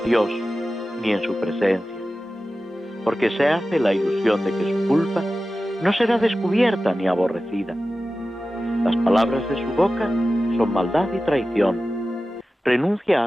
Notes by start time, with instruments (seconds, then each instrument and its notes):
Already playing: ambient pad A#3 F4 G#4 C5 D#5
1.68 ambient pad G3
1.86 ambient pad G4
2.13 ambient pad A#4
3.22 ambient pad D5
3.34 ambient pad F5
6.87 sub bass A#1, ambient pad A#3
7.33 ambient pad F4
7.47 ambient pad G#4
7.68 ambient pad C5
8.47 ambient pad D#5
12.09 sub bass G1, ambient pad G3
12.36 ambient pad D5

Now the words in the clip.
Dios ni en su presencia, porque se hace la ilusión de que su culpa no será descubierta ni aborrecida. Las palabras de su boca son maldad y traición. Renuncia